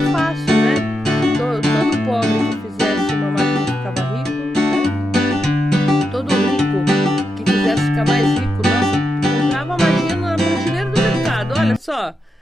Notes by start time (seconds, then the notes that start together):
Already playing: D3
0.06 D4 G4
0.18 D3
0.47 D3 A3 D4 F#4
0.76 A2
1.05 D3 A3 D4 F#4
1.22 D4 F#4
1.35 D3
1.63 D3 A3 D4 F#4
1.81 D4 F#4
1.92 A2
2.22 D3 A3 D4 F#4
2.39 D4 F#4
2.52 G2
2.79 G3 B3 D4 G4
2.97 D4 G4
3.09 D3
3.37 G3 B3 D4 G4
3.55 D4 G4
3.67 B2
3.96 C3
4.25 D3
4.55 D3 A3 D4 F#4
4.73 D4 F#4
4.84 G2
5.14 G3 B3 D4 G4
5.31 D4 G4
5.43 D3
5.72 G3 B3 D4 G4
5.88 D4 G4
6.01 G2
6.29 G3 B3 D4 G4
6.48 D4 G4
6.59 D3
6.87 G3 B3 D4 G4
7.05 D4 G4
7.18 G2
7.46 G3 B3 D4 G4
7.64 D4 G4
7.77 D3
8.06 G3 B3 D4 G4
8.23 D4 G4
8.36 G2
8.64 G3 B3 D4 G4
8.82 D4 G4
8.93 D3
9.22 G3 B3 D4 G4
9.39 D4 G4
9.51 C3
9.79 E3 G3 C4 E4
9.97 C4 E4
10.09 G2
10.38 E3 G3 C4 E4
10.55 C4 E4
10.67 C3
10.95 E3 G3 C4 E4
11.14 C4 E4
11.25 B2
11.55 A2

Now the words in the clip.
fácil, né? Todo, pobre que fizesse uma magia ficava rico, né? Todo rico que quisesse ficar mais rico, nossa, comprava magia na prateleira do mercado. Olha só,